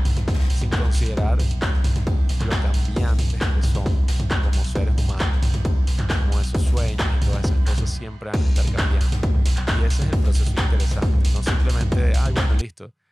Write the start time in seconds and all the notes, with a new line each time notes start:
0.05 B1, mid tom, open hi-hat, ride
0.17 B1, snare, closed hi-hat, mid tom
0.27 kick, snare, open hi-hat, ride
0.34 snare, ride
0.39 snare, ride
0.44 snare, ride
0.50 B1, snare, open hi-hat, ride
0.61 B1, closed hi-hat, mid tom
0.72 kick, snare, clap, closed hi-hat, ride
0.84 snare
0.95 B1, open hi-hat, ride
1.06 B1, closed hi-hat
1.17 kick, closed hi-hat, ride
1.40 B1, mid tom, open hi-hat, ride
1.51 B1, closed hi-hat
1.62 kick, snare, clap, closed hi-hat, ride
1.74 snare
1.84 B1, mid tom, open hi-hat, ride
1.96 B1, snare, closed hi-hat, mid tom
2.06 kick, closed hi-hat, ride
2.29 B1, snare, open hi-hat, ride
2.41 B1, clap, closed hi-hat, mid tom
2.51 kick, snare, clap, open hi-hat, ride
2.74 B1, open hi-hat, ride
2.85 B1, closed hi-hat
2.96 kick, closed hi-hat, open hi-hat
3.07 snare
3.18 B1, mid tom, open hi-hat, ride
3.30 B1, closed hi-hat
3.41 kick, snare, clap, closed hi-hat, ride
3.63 B1, mid tom, open hi-hat, ride
3.75 B1, snare, closed hi-hat, mid tom
3.86 kick, open hi-hat, ride
4.08 B1, snare, open hi-hat, ride
4.19 B1, snare, closed hi-hat, mid tom
4.31 kick, clap, closed hi-hat, ride
4.42 snare
4.52 B1, open hi-hat, ride
4.64 B1, closed hi-hat
4.75 kick, closed hi-hat, ride
4.97 B1, mid tom, open hi-hat, ride
5.09 B1, closed hi-hat
5.20 kick, snare, clap, closed hi-hat, ride
5.32 snare
5.42 B1, mid tom, open hi-hat, ride
5.53 B1, snare, closed hi-hat, mid tom
5.65 kick, closed hi-hat, ride
5.87 B1, snare, open hi-hat, ride
5.99 B1, clap, closed hi-hat, mid tom
6.10 kick, snare, clap, open hi-hat, ride
6.32 B1, open hi-hat
6.44 B1, closed hi-hat
6.54 kick, closed hi-hat, open hi-hat
6.66 snare
6.77 B1, mid tom, open hi-hat, ride
6.88 B1, closed hi-hat
6.99 kick, snare, clap, closed hi-hat, ride
7.22 B1, mid tom, open hi-hat, ride
7.33 B1, snare, closed hi-hat, mid tom
7.44 kick, open hi-hat, ride
7.66 B1, snare, clap, open hi-hat, ride
7.78 B1, closed hi-hat, mid tom
8.34 kick, closed hi-hat, crash, ride
8.56 B1, open hi-hat, ride
8.67 B1, closed hi-hat, mid tom
8.78 kick, snare, clap, closed hi-hat, ride
8.90 snare
9.01 B1, open hi-hat, ride
9.12 B1, snare, closed hi-hat, mid tom
9.23 kick, closed hi-hat, ride
9.35 mid tom
9.45 B1, snare, open hi-hat, ride
9.57 B1, clap, closed hi-hat
9.68 kick, snare, clap, open hi-hat, ride
9.90 B1, open hi-hat, ride
10.02 B1, closed hi-hat, mid tom
10.13 kick, closed hi-hat, open hi-hat
10.24 snare
10.35 B1, open hi-hat, ride
10.46 B1, closed hi-hat, mid tom
10.57 kick, snare, clap, closed hi-hat, ride
10.80 B1, open hi-hat, ride
10.91 B1, snare, closed hi-hat, mid tom
11.02 kick, open hi-hat, ride
11.14 mid tom
11.24 B1, snare, open hi-hat, ride
11.36 B1, closed hi-hat
11.47 kick, snare, clap, closed hi-hat, ride
11.59 snare
11.69 B1, open hi-hat, ride
11.81 B1, closed hi-hat, mid tom
11.91 kick, closed hi-hat, ride
12.14 B1, open hi-hat, ride
12.26 B1, closed hi-hat, mid tom
12.36 kick, snare, clap, closed hi-hat, ride
12.49 snare
12.58 ride